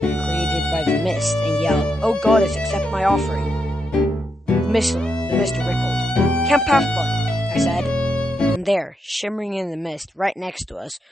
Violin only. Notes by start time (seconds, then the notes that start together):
0.03 F#5
0.87 E5
1.07 E5
1.15 D5
2.00 C#5
2.28 D5
2.56 E5
2.70 D5
2.84 A#4
4.49 B4
5.04 E5
5.60 F#5
6.15 G5
6.72 F#5
7.27 E5
7.83 C#5
8.39 C#5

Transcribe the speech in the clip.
created by the mist, and yelled, "Oh goddess, accept my offering!" The mist, the mist rippled. Camp Half-Blood, I said. And there, shimmering in the mist, right next to us,